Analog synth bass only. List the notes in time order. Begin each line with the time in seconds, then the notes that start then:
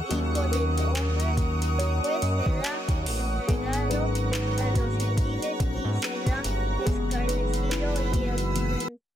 0.11 D#2
2.22 F#2
2.46 D#3
2.89 D#2
3.07 A1
3.49 G#1
5.60 A#1
5.85 G#2
6.27 G#1
6.45 G1
6.87 F#1